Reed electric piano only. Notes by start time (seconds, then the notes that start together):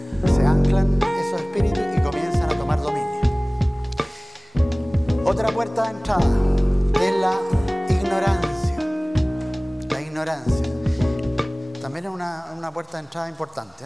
Already playing: B2 B3 D#4 G#4 C#5
0.23 F#3 C#4 F4 G#4
0.28 A#4
1.57 F#3 C#4 G#4 F5
1.62 A#4
4.55 B2 B3 D#4 G#4
4.60 C#5
5.07 B2 B3 D#4 G#4
5.12 C5
5.18 C#5
6.16 F#3 C#4 F4 G#4
6.21 A#4
7.50 F#3 C#4 G#4 F5
7.55 A#4
10.46 B2 B3 D#4 G#4
10.51 C#5
10.99 B2 B3 D#4
11.03 G#4 C#5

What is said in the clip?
se anclan esos espíritus y comienzan a tomar dominio. Otra puerta de entrada es la ignorancia. La ignorancia. También es una, puerta de entrada importante.